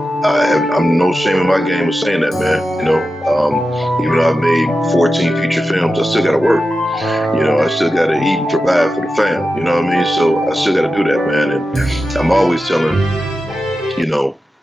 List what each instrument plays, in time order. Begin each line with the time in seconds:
Already playing: bassoon D3, harp D3 G4, flute section A5
0.13 harp D4
0.33 harp A4
0.52 oboe A4, clarinet A4, harp D5
0.73 harp A4
0.93 harp G4
0.99 clarinet B4
1.11 harp D3, bassoon D3, clarinet A4
1.33 harp D4
1.43 clarinet B4
1.53 harp A4
1.71 oboe A4, clarinet C5, harp D5
1.92 harp A4
2.02 clarinet D5
2.12 harp F#4
2.32 harp F#2, bassoon F#3, flute section F#5, triangle
2.52 harp A3
2.71 harp F#4
2.78 flute section G5
2.89 harp A4, clarinet A4, oboe C5, flute section F#5
3.11 harp F#4
3.21 flute section G5
3.31 harp C4
3.50 bassoon B2, harp B2, flute section A5
3.71 harp B3
3.79 flute section B5
3.90 harp F#4
4.07 clarinet F#4, harp B4, oboe D5, flute section D6
4.29 harp F#4
4.37 flute section B5
4.48 harp D4
4.67 harp E3, bassoon E3, flute section D5
4.87 harp E4
5.07 harp B4
5.13 flute section E5
5.24 clarinet G4, oboe B4, flute section D5, harp E5
5.46 harp B4
5.54 flute section E5
5.65 harp G4
5.83 harp A2, bassoon A2, flute section F#5
6.03 harp C4
6.12 flute section G5
6.23 harp A4
6.41 clarinet E4, oboe C5, harp C5, flute section A5
6.62 harp A4
6.71 flute section C6
6.81 harp E4
6.93 flute section F#5
7.00 harp A2, bassoon A2, flute section E5
7.20 harp C#4
7.39 harp A4
7.47 flute section F#5
7.58 clarinet G4, oboe C#5, harp C#5, flute section E5
7.79 harp A4
7.88 flute section G5
7.99 harp G4
8.16 bassoon D3, harp D3, flute section A5
8.37 harp D4
8.46 flute section E5
8.57 harp A4
8.76 clarinet F#4, oboe D5, harp D5, flute section F#5
8.96 harp A4
9.05 flute section A5
9.15 harp F#4
9.36 harp G2, bassoon G3, flute section G5
9.56 harp D4
9.76 harp B4
9.95 bassoon D3, clarinet B4, oboe D5, harp D5
10.16 harp B4
10.36 harp G4
10.42 bassoon E3
10.55 bassoon D3, harp D3
10.76 harp D4
10.84 bassoon E3
10.96 harp B4
11.15 bassoon F#3, clarinet B4, oboe D5, harp D5
11.35 harp B4
11.45 bassoon G3
11.55 harp G4
11.74 double bass section C2, cello section C3, harp C3, triangle
11.91 viola section E4
11.95 harp G3
12.04 viola section D4
12.14 harp E4
12.33 viola section E4, harp G4, violin section G5
12.53 harp C5
12.63 viola section F4
12.72 harp G4
12.91 double bass section G1, cello section G2, harp C3, viola section G4, violin section E5
13.11 harp G3
13.20 viola section E4
13.30 harp E4
13.50 harp G4, viola section A4, violin section C5 G5
13.69 harp C5
13.80 viola section G4
13.88 harp G4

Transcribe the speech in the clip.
I have, I'm no shame in my game of saying that, man. You know, um, even though I've made 14 feature films, I still got to work. You know, I still got to eat and provide for the fam. You know what I mean? So I still got to do that, man. And I'm always telling, you know,